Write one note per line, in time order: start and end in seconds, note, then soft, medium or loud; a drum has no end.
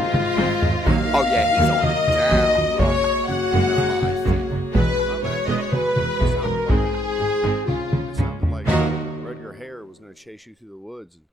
0.00 0.87 G#3 loud
0.00 0.69 F4 loud
0.00 0.70 F4 loud
0.00 0.86 F4 loud
0.00 0.87 G#4 loud
0.00 0.87 C5 loud
0.00 2.80 D#5 loud
0.12 0.23 G#1 medium
0.12 0.20 G#2 medium
0.12 0.20 C3 loud
0.12 0.20 D#3 loud
0.12 taiko mid loud
0.38 0.46 G#1 loud
0.38 0.46 G#2 loud
0.38 0.60 G#3 loud
0.38 0.60 C4 loud
0.38 taiko high loud
0.61 0.71 G#1 loud
0.61 0.71 G#2 medium
0.61 0.69 D#3 medium
0.61 0.69 G#3 loud
0.61 taiko low loud
0.85 0.95 D#2 loud
0.85 1.55 D#3 loud
0.85 1.08 F#3 loud
0.85 1.04 F#3 loud
0.85 1.08 A#3 loud
0.85 1.04 A#3 loud
0.85 4.75 A#3 loud
0.85 6.70 F#4 loud
0.85 2.80 A#4 loud
0.85 1.81 F5 loud
0.85 1.83 F5 loud
0.85 1.82 F5 loud
0.85 1.84 F5 loud
0.85 taiko loud
1.34 1.43 D#2 medium
1.34 1.42 D#3 medium
1.34 1.42 F3 medium
1.58 1.66 D#2 loud
1.58 1.67 D#2 loud
1.58 1.81 F#3 loud
1.58 1.82 A#3 loud
1.81 1.91 D#2 medium
1.81 1.91 F3 medium
1.81 1.91 F#3 medium
1.81 2.00 F#3 loud
1.81 2.00 A#3 loud
1.81 2.79 D#5 loud
1.81 2.80 D#5 loud
1.81 taiko mid medium
2.07 2.15 D#2 medium
2.07 2.16 D#2 medium
2.07 2.16 D#3 loud
2.07 2.16 F3 medium
2.07 taiko mid medium
2.31 2.39 D#2 loud
2.31 2.54 F#3 loud
2.31 2.54 A#3 loud
2.31 taiko medium
2.55 2.63 D#2 medium
2.55 2.64 D#2 medium
2.55 2.63 F3 medium
2.55 2.63 F#3 medium
2.55 taiko rim medium
2.78 2.88 F#1 loud
2.78 2.87 F#2 loud
2.78 2.96 F#3 loud
2.78 2.96 G#3 loud
2.78 3.02 G#3 loud
2.78 3.03 A#3 loud
2.78 8.43 G#4 loud
2.78 3.29 C#5 loud
2.78 3.28 C#5 loud
2.78 4.74 C#5 loud
2.78 3.28 C#5 loud
2.78 taiko loud
3.04 taiko rim medium
3.27 3.37 F#1 medium
3.27 3.36 F#2 medium
3.27 3.36 C#3 medium
3.27 3.36 F#3 medium
3.27 4.47 F#4 loud
3.27 4.47 F#5 loud
3.27 4.50 F#5 loud
3.27 4.48 F#5 loud
3.53 3.61 F#1 loud
3.53 3.61 F#2 loud
3.53 3.75 G#3 loud
3.53 3.75 A#3 loud
3.73 3.85 F#2 medium
3.73 3.92 F#3 loud
3.73 3.85 F#3 medium
3.73 3.92 G#3 loud
3.73 3.85 G#3 medium
3.78 3.86 F#1 medium
3.78 taiko mid medium
4.01 4.10 F#1 medium
4.01 4.09 F#2 medium
4.01 4.09 C#3 medium
4.01 4.09 F#3 medium
4.01 taiko mid medium
4.25 4.34 F#1 loud
4.25 4.34 F#2 loud
4.25 4.48 G#3 medium
4.25 4.48 A#3 loud
4.25 taiko medium
4.51 4.59 F#1 medium
4.51 4.59 F#2 medium
4.51 4.59 F#3 medium
4.51 4.59 G#3 medium
4.73 4.83 E1 loud
4.73 4.84 E2 loud
4.73 4.91 F#3 medium
4.73 4.91 G#3 loud
4.73 4.97 G#3 loud
4.73 8.43 G#3 loud
4.73 4.97 B3 loud
4.73 6.69 B4 loud
4.73 5.19 B4 loud
4.73 5.20 B4 loud
4.73 taiko loud
4.99 taiko rim soft
5.23 5.31 E1 medium
5.23 5.32 E2 medium
5.23 5.32 E3 medium
5.23 5.32 F#3 medium
5.23 5.47 C#5 loud
5.23 5.48 C#5 loud
5.23 5.47 C#5 loud
5.47 5.56 E1 loud
5.47 5.55 E2 loud
5.47 5.70 G#3 loud
5.47 5.70 B3 loud
5.47 5.59 D#5 loud
5.47 5.60 D#5 loud
5.59 5.71 C#5 loud
5.59 5.72 C#5 loud
5.59 5.72 C#5 medium
5.59 5.73 C#5 loud
5.72 5.80 E1 medium
5.72 5.81 E2 medium
5.72 5.80 F#3 medium
5.72 5.89 F#3 medium
5.72 5.89 G#3 medium
5.72 5.81 G#3 medium
5.72 6.43 B4 loud
5.72 6.45 B4 loud
5.72 6.43 B4 loud
5.72 6.45 B4 loud
5.72 taiko mid medium
5.96 6.05 E1 medium
5.96 6.05 E2 medium
5.96 6.04 E3 medium
5.96 6.04 F#3 medium
5.96 taiko mid medium
6.21 6.29 E1 loud
6.21 6.29 E2 loud
6.21 6.43 G#3 medium
6.21 6.43 B3 medium
6.21 taiko medium
6.43 6.53 E1 medium
6.43 6.53 E2 medium
6.43 6.53 F#3 medium
6.43 6.53 G#3 medium
6.43 6.68 A#4 loud
6.43 6.69 A#4 loud
6.43 taiko rim soft
6.68 6.77 G#1 loud
6.68 6.76 G#2 loud
6.68 6.87 D#3 medium
6.68 6.92 G#3 loud
6.68 6.92 C4 medium
6.68 6.88 C4 medium
6.68 7.68 D#4 loud
6.68 7.67 G#4 loud
6.68 7.68 G#4 loud
6.68 7.68 C5 loud
6.68 taiko loud
6.94 taiko rim soft
7.18 7.26 G#1 medium
7.18 7.27 G#2 medium
7.18 7.26 C3 medium
7.18 7.26 D#3 medium
7.42 7.51 G#1 medium
7.42 7.51 G#2 loud
7.42 7.66 G#3 medium
7.42 7.66 C4 loud
7.42 taiko rim soft
7.65 7.75 C#2 medium
7.65 7.76 C#3 medium
7.65 7.76 F3 medium
7.65 7.75 G#3 medium
7.65 8.16 F4 medium
7.65 8.17 F4 medium
7.65 8.18 F4 medium
7.65 taiko mid medium
7.69 7.86 C#3 medium
7.69 8.44 C#4 medium
7.69 7.86 C#4 medium
7.69 8.44 C#5 medium
7.92 8.00 C#2 medium
7.92 8.00 C#3 medium
7.92 8.01 C#3 medium
7.92 8.00 F3 medium
7.92 taiko mid loud
8.16 8.24 C#2 medium
8.16 8.26 C#3 medium
8.16 8.41 G#3 medium
8.16 8.41 C#4 medium
8.16 taiko low-mid medium
8.42 8.50 C#2 medium
8.42 8.50 C#3 medium
8.42 8.51 F3 medium
8.42 8.51 G#3 medium
8.42 taiko low loud
8.66 8.95 D#2 loud
8.66 8.94 D#3 loud
8.66 8.91 D#3 loud
8.66 8.94 F#3 loud
8.66 8.89 F#3 loud
8.66 8.88 A#3 loud
8.66 8.89 A#3 loud
8.66 8.89 D#4 loud
8.66 8.94 F4 loud
8.66 8.88 F#4 loud
8.66 8.95 F#4 loud
8.66 8.88 F#4 loud
8.66 8.95 A#4 loud
8.66 8.88 D#5 loud
8.66 8.88 F5 loud
8.66 taiko low loud